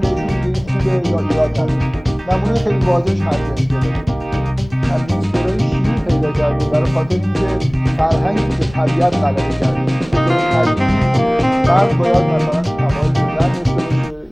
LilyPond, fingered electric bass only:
\new Staff \with { instrumentName = "Fingered electric bass" } { \clef bass \time 4/4 \key c \minor \tempo 4 = 119 c,16 r16 c,8. c8. g,8 bes,,8 c16 c8 r16 | c,16 r16 c,8. c8. g,8 bes,,8 c16 c8 r16 | c,16 r16 c,8. c8. g,8 bes,,8 c16 c8 r16 | c,16 r16 c,8. c8. g,8 bes,,8 c16 c8 r16 |
c,16 r16 c,8. c8. g,8 bes,,8 c16 c8 r16 | c8 r16 bes,8 g,8 c8 r16 bes,16 r16 c8 c16 r16 | ees8. f16 r16 c16 r16 c8 r16 c16 r16 c16 r16 c16 r16 | }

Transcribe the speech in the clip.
بهشون میگه این خوبه یا ایراد نداره. نمونه خیلی واضحش همجنسگرایی همجنسگرایی شیوع پیدا کرده برای خاطر اینکه فرهنگ به طبیعت غلبه کرده. یعنی به طور طبیعی مرد باید مثلا تمایل به زن داشته باشه